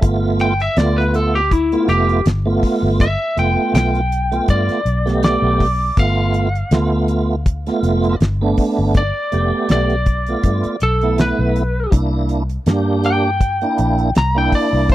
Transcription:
0.01 G1 A3 B3 F4, kick, closed hi-hat
0.39 G5, closed hi-hat
0.60 E5, closed hi-hat
0.77 D2 A3 B3 F4 D5, snare, closed hi-hat
0.98 B4, snare
1.14 A4, closed hi-hat
1.35 G4
1.51 E4, kick, closed hi-hat
1.72 A3 B3 F4, closed hi-hat
1.88 F1 G4, closed hi-hat
2.09 closed hi-hat
2.26 G1, snare, closed hi-hat
2.45 A3 B3 F4
2.63 kick, open hi-hat
2.83 G1
3.00 E5, kick, closed hi-hat
3.36 F1 A3 B3 F4 G5, closed hi-hat
3.74 B1 G5, snare, closed hi-hat
3.95 closed hi-hat
4.12 closed hi-hat
4.32 A3 B3 F4, closed hi-hat
4.48 G2 D5, kick, closed hi-hat
4.69 muted fingered electric bass stroke, snare, closed hi-hat
4.85 B1, closed hi-hat
5.06 A3 B3 G4, snare, closed hi-hat
5.23 D5, snare, closed hi-hat
5.42 B1
5.60 kick, open hi-hat
5.97 G1 A3 B3 F4 F5, kick, closed hi-hat
6.34 closed hi-hat
6.55 closed hi-hat
6.71 D2 A3 B3 F4, snare, closed hi-hat
7.08 closed hi-hat
7.46 kick, closed hi-hat
7.66 A3 B3 F4, snare, closed hi-hat
7.83 F1, closed hi-hat
8.04 closed hi-hat
8.20 G1, snare, closed hi-hat
8.41 A3 B3 D4
8.57 kick, open hi-hat
8.79 G1
8.94 D5, kick, closed hi-hat
9.32 F1 A3 B3 G4, closed hi-hat
9.69 B1 D5, snare, closed hi-hat
9.90 closed hi-hat
10.06 kick, closed hi-hat
10.26 A3 B3 F4, closed hi-hat
10.43 G2, kick, closed hi-hat
10.64 muted fingered electric bass stroke, closed hi-hat
10.80 B1 A4, closed hi-hat
11.01 A3 B3 E4, closed hi-hat
11.18 B4, snare, closed hi-hat
11.39 B1
11.56 closed hi-hat
11.91 C2 A#3 D4 E4, kick, closed hi-hat
12.29 closed hi-hat
12.49 closed hi-hat
12.66 G2 A#3 D4 G4, snare, closed hi-hat
13.04 G5, closed hi-hat
13.41 kick, closed hi-hat
13.61 A#3 D4 E4, closed hi-hat
13.78 A#1, closed hi-hat
13.98 closed hi-hat
14.15 C2 A#5, snare, closed hi-hat
14.35 A#3 D4 E4 G5
14.52 D5, kick, open hi-hat
14.73 C2
14.90 kick, closed hi-hat

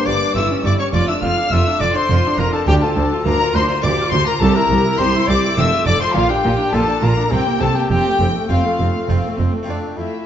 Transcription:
Already playing: A#3 D4 G4
0.06 G1 G2 A#3 D5 D6
0.22 D4
0.35 G1 G2 A3 C#4 E4 A4 E5 E6
0.50 C#4
0.64 G1 G2 E4 D5 D6
0.79 C#4 C#5 C#6
0.92 F1 F2 F4 D5 D6
1.08 D4 E5 E6
1.22 F1 F2 F4 F5 F6
1.37 D4
1.51 F1 F2 A3 D4 F4 A4 E5 E6
1.66 D4
1.80 F1 F2 F4 D5 D6
1.94 D4 C5 C6
2.10 F1 F2 A3 D4 F4 A4
2.25 D4
2.37 F1 F2 F4 A#4 A#5
2.52 D4 A4 A5
2.66 D2 D4 G4 G5
2.80 F4 A4 A5
2.96 D2 D4
3.11 F4
3.24 D2 A#3 D4 F4 A#4 A#5
3.40 F4
3.53 D2 D4 C5 C6
3.69 F4
3.82 D2 A#3 F4 G4 D5 D6
3.97 F4
4.11 D2 G4 C5 C6
4.26 F4 A#4 A#5
4.40 C2 G4 A4 A5
4.54 E4 A#4 A#5
4.69 C2 G4
4.85 E4
4.97 C2 C4 E4 G4 C5 C6
5.13 E4
5.27 C2 G4 D5 D6
5.42 E4
5.55 F1 F2 A3 C4 F4 A4 E5 E6
5.71 F4
5.85 F1 F2 A4 D5 D6
6.00 F4 C5 C6
6.14 A#1 A#2 F4 F5
6.29 D4 G4 G5
6.43 A#1 A#2 F4
6.58 D4
6.73 A#1 A#2 A#3 D4 F4 A4 A5
6.87 D4
7.02 A#1 A#2 F4 A#4 A#5
7.17 D4
7.31 C2 C3 A#3 C4 E4 G4 G5
7.46 A#3
7.60 C2 C3 C4 A4 A5
7.75 A#3 G4 G5
7.89 F1 F2 C4 G4 G5
8.05 A3
8.19 F1 F2 C4
8.34 A3
8.48 F1 F2 A3 C4 F4 F5
8.64 A3
8.79 F1 F2 C4
8.94 A3
9.08 F1 F2 A3 C4 F4
9.24 A3
9.38 F1 F2 C4
9.54 A3
9.63 A3 C4 F4
9.67 F2 A3 D4 D5 F5
9.97 F2 A3 E4 E5 F5

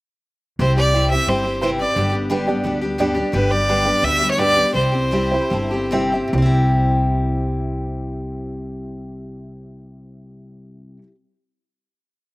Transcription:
0.59 C2 C3 G3 C4 E4 G4 C5
0.77 C4 E4 G4 D5
0.93 C3 G3 C4 E4 G4 C5
1.11 C4 E4 G4 C5 E5
1.27 G1 G3 C4 E4 G4 C5
1.44 C4 E4 G4
1.61 C3 G3 C4 E4 G4 B4 C5
1.78 C4 E4 G4 D5
1.95 G1 G2 D3 G3 B3 D4 G4
2.12 G3 B3 D4 G4
2.30 G2 D3 G3 B3 D4 G4 B4
2.47 G3 B3 D4 G4 D5
2.64 D2 G3 B3 D4 G4
2.81 G3 B3 D4 G4
2.98 G2 D3 G3 B3 D4 G4 D5
3.15 G3 B3 D4 G4
3.32 G1 G2 D3 G3 B3 D4 G4 B4
3.50 G3 B3 D4 G4 D5
3.68 G2 D3 G3 B3 D4 G4 B4
3.85 G3 B3 D4 G4 B4
4.02 D2 G3 B3 D4 G4 E5
4.19 G3 B3 D4 G4
4.31 C#5
4.37 G2 D3 G3 B3 D4 G4 B4 D5
4.55 G3 B3 D4 G4
4.72 C2 C3 G3 C4 E4 G4 C5
4.92 C4 E4 G4
5.11 C3 G3 C4 E4 G4 C5
5.31 C4 E4 G4 C5 B5
5.50 G1 G3 C4 E4 G4 A5
5.71 C4 E4 G4 G5
5.91 C3 G3 C4 E4 G4 C5 E5
6.12 C4 E4 G4 E5
6.28 C3
6.32 C2 G3 E4 G4 C5
6.38 C4
6.42 E4 G4

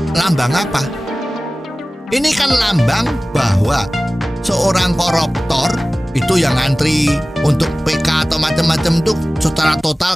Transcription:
Already playing: D#2 D#3 G3 A#3 D4 D#4 G4 D5, riser
0.07 G3, closed hi-hat, shaker
0.22 D#3 C4
0.36 G3
0.50 A#3 D4 D#4 G4
0.64 D4
0.93 G4
1.07 A#3 D4 D#4 A4 A#4
1.22 D5
1.36 A#4
1.65 D#4
1.79 D4
2.07 G3
2.36 G3
2.50 D3 F3 A#3 D4 F4 A4 A#4 F5, kick, closed hi-hat, crash, shaker
2.65 closed hi-hat, shaker
2.79 A#1 D5, open hi-hat, shaker
2.93 closed hi-hat, shaker
3.07 A#3 D4 F4 A4 A#4, kick, snare, clap, closed hi-hat, shaker
3.22 closed hi-hat, shaker
3.36 A#1 D5, open hi-hat, shaker
3.50 clap, closed hi-hat, shaker
3.64 A#3 D4 F4 A4 A#4, kick, closed hi-hat, shaker
3.79 closed hi-hat, shaker
3.93 A#1 F5, open hi-hat, shaker
4.07 closed hi-hat, shaker
4.21 A#3 D4 F4 A4 A#4, kick, snare, clap, closed hi-hat, shaker
4.36 closed hi-hat, shaker
4.50 A#1, open hi-hat, shaker
4.65 closed hi-hat, shaker
4.79 A#3 C4 D4 F4 A4 A#4, kick, closed hi-hat, shaker
4.93 closed hi-hat, shaker
5.07 A#1 G5, open hi-hat, shaker
5.22 closed hi-hat, shaker
5.36 A#3 D4 F4 A4 A#4, kick, snare, clap, closed hi-hat, shaker
5.50 closed hi-hat, shaker
5.65 A#1 F5, open hi-hat, shaker
5.79 clap, closed hi-hat, shaker
5.93 A#3 D4 F4 A4 C5, kick, closed hi-hat, shaker
6.07 closed hi-hat, shaker
6.22 A#1 F5, open hi-hat, shaker
6.36 closed hi-hat, shaker
6.50 A#3 D4 F4 A4 A#4 D5, kick, snare, clap, closed hi-hat, shaker
6.64 closed hi-hat, shaker
6.79 A#1, open hi-hat, shaker
6.93 closed hi-hat, shaker
7.07 D#3 G3 A#3 D4 D#4 G4 A#4 D5 D#5, kick, closed hi-hat, shaker
7.22 closed hi-hat, shaker
7.36 D#2 D5, open hi-hat, shaker
7.50 closed hi-hat, shaker
7.64 A#3 D4 D#4 G4 A#4, kick, snare, clap, closed hi-hat, shaker
7.79 closed hi-hat, shaker
7.93 D#2 D5, open hi-hat, shaker
8.07 clap, closed hi-hat, shaker
8.21 A#3 D4 D#4 G4 A#4, kick, closed hi-hat, shaker
8.36 closed hi-hat, shaker
8.50 D#2 D#5, open hi-hat, shaker
8.64 closed hi-hat, shaker
8.78 A#3 D4 D#4 G4 A#4, kick, snare, clap, closed hi-hat, shaker
8.93 closed hi-hat, shaker
9.07 D#2, open hi-hat, shaker
9.22 closed hi-hat, shaker
9.36 A#3 C4 D4 D#4 G4 A#4, kick, closed hi-hat, shaker
9.50 closed hi-hat, shaker
9.64 D#2 F5, open hi-hat, shaker

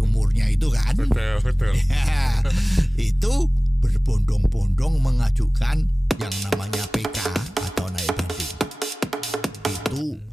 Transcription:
Already playing: F1
1.11 F1
2.77 F1
4.44 F1
6.11 kick, closed hi-hat
6.21 closed hi-hat, high bongo
6.32 open hi-hat
6.42 closed hi-hat
6.52 kick, closed hi-hat, high bongo
6.63 closed hi-hat
6.73 open hi-hat, high bongo
6.84 closed hi-hat
6.94 kick, closed hi-hat
7.05 closed hi-hat, high bongo
7.15 open hi-hat
7.25 closed hi-hat, high bongo
7.36 kick, open hi-hat
7.46 closed hi-hat
7.57 open hi-hat, high bongo
7.67 closed hi-hat
7.77 kick, closed hi-hat, high bongo
7.88 closed hi-hat
7.98 open hi-hat
8.09 closed hi-hat, high bongo
8.19 kick, closed hi-hat
8.30 open hi-hat, high bongo
8.40 open hi-hat
8.50 closed hi-hat
8.61 kick, closed hi-hat, high bongo
8.71 closed hi-hat
8.82 open hi-hat, high bongo
8.92 closed hi-hat
9.02 kick, closed hi-hat
9.13 closed hi-hat, high bongo
9.23 open hi-hat
9.34 closed hi-hat, high bongo
9.44 kick, closed hi-hat
9.55 closed hi-hat
9.65 open hi-hat, high bongo
9.75 closed hi-hat
9.86 kick, closed hi-hat, high bongo
9.96 closed hi-hat

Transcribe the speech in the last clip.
umurnya itu kan. Betul, betul. Ya, itu berbondong-bondong mengajukan yang namanya PK atau naik banding. Itu